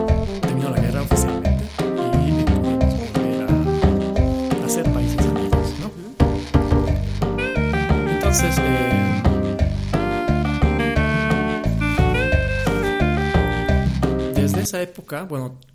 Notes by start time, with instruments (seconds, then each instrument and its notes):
Already playing: trombone A3
0.08 fingered electric bass F1, bombo low, cowbell, high conga, long guiro
0.26 trombone G3
0.41 trombone F3, upright piano C4 F4 A4, bombo rim, cowbell, high conga, short guiro
0.60 trombone F3, short guiro
0.76 fingered electric bass A1, cowbell, high conga, low conga, long guiro
1.10 fingered electric bass C2, upright piano C4 F4 A4, bombo low, bombo rim, cowbell, high conga, low conga, low timbale, short guiro
1.28 bombo rim, short guiro
1.45 fingered electric bass C2, bombo low, cowbell, long guiro
1.78 upright piano C4 D#4 G4, bombo rim, cowbell, high conga, short guiro
1.96 trombone F4, short guiro
2.13 fingered electric bass D#2, cowbell, high conga, low conga, long guiro
2.29 trombone D#4, high conga
2.46 fingered electric bass G2, upright piano C4 D#4 G4, trombone D4, bombo low, bombo rim, cowbell, high conga, short guiro
2.63 trombone C4, short guiro
2.81 fingered electric bass C2, bombo low, cowbell, high conga, long guiro
2.98 trombone A#3
3.14 trombone C4, upright piano C4 D#4 G4, bombo rim, cowbell, high conga, short guiro
3.32 short guiro
3.48 fingered electric bass D#2, trombone D#4, cowbell, high conga, low conga, long guiro
3.65 trombone G4
3.82 fingered electric bass G2, trombone G3, upright piano C4 D#4 G4, bombo low, bombo rim, cowbell, high conga, low timbale, short guiro
4.00 short guiro
4.16 fingered electric bass G1, trombone C4, bombo low, cowbell, high conga, long guiro
4.50 upright piano A#3 D4 G4, bombo rim, cowbell, high conga, short guiro
4.66 trombone A#3, short guiro
4.84 fingered electric bass A#1, trombone D4, cowbell, high conga, low conga, long guiro
5.18 fingered electric bass D2, upright piano A#3 D4 G4, bombo low, bombo rim, cowbell, high conga, short guiro
5.35 trombone G3, bombo rim, short guiro
5.52 fingered electric bass G1, trombone A#3, upright piano A#3 D4 G4, bombo low, low conga, high timbale, long guiro
6.19 fingered electric bass G1, trombone A#3, upright piano A#3 D4 G4, bombo low, low conga, high timbale, long guiro
6.54 fingered electric bass G1, trombone A#3, upright piano A#3 D4 G4, bombo low, low conga, high timbale, long guiro
6.71 fingered electric bass G1, trombone A#3, upright piano A#3 D4 G4, bombo low, low conga, high timbale, long guiro
6.87 fingered electric bass G1, bombo low, cowbell, high conga, long guiro
7.21 upright piano A#3 D4 G4, bombo rim, high conga, short guiro
7.38 alto saxophone C5, short guiro
7.56 fingered electric bass D2, alto saxophone A#4, cowbell, high conga, long guiro
7.72 alto saxophone G4, bombo rim, high conga
7.89 fingered electric bass D2, upright piano A#3 D4 G4, alto saxophone A#4, bombo low, bombo rim, high conga, low timbale, short guiro
8.06 alto saxophone G4, short guiro
8.23 fingered electric bass C2, alto saxophone F4, bombo low, cowbell, high conga, long guiro
8.39 alto saxophone C4, high conga
8.56 alto saxophone C4, upright piano C4 D#4 G4, bombo rim, high conga, short guiro
8.75 short guiro
8.91 fingered electric bass G2, cowbell, high conga, long guiro
9.09 high conga
9.24 fingered electric bass G2, upright piano C4 D#4 G4, bombo low, bombo rim, high conga, low conga, low timbale, short guiro
9.43 short guiro
9.59 fingered electric bass G1, bombo low, cowbell, high conga, long guiro
9.92 upright piano A#3 D4 G4, alto saxophone F4, bombo rim, high conga, short guiro
10.11 short guiro
10.28 fingered electric bass D2, cowbell, high conga, long guiro
10.44 alto saxophone D4, bombo rim
10.61 fingered electric bass D2, upright piano A#3 D4 G4, alto saxophone C4, bombo low, bombo rim, high conga, short guiro
10.78 alto saxophone A#3, short guiro
10.95 fingered electric bass D2, alto saxophone A3, bombo low, cowbell, high conga, long guiro
11.14 high conga
11.30 upright piano A3 D4 F#4, bombo rim, high conga, short guiro
11.48 short guiro
11.64 fingered electric bass A1, cowbell, high conga, long guiro
11.81 alto saxophone D4
11.98 fingered electric bass A1, upright piano A3 D4 F#4, alto saxophone F#4, bombo low, bombo rim, high conga, low conga, short guiro
12.14 alto saxophone C5, short guiro
12.32 fingered electric bass G1, bombo low, cowbell, long guiro
12.48 alto saxophone C5
12.66 upright piano A#3 D4 G4, alto saxophone A#4, bombo rim, high conga, short guiro
12.83 alto saxophone G4, short guiro
13.00 fingered electric bass D2, alto saxophone F4, cowbell, high conga, long guiro
13.17 alto saxophone G4, bombo rim
13.34 fingered electric bass A#1, upright piano A#3 D4 G4, bombo low, bombo rim, high conga, low timbale, short guiro
13.51 short guiro
13.68 fingered electric bass C2, bombo low, cowbell, high conga, long guiro
13.86 high conga
14.02 upright piano C4 D#4 G4, bombo rim, high conga, short guiro
14.19 short guiro
14.36 fingered electric bass G2, cowbell, high conga, long guiro
14.54 bombo rim, high conga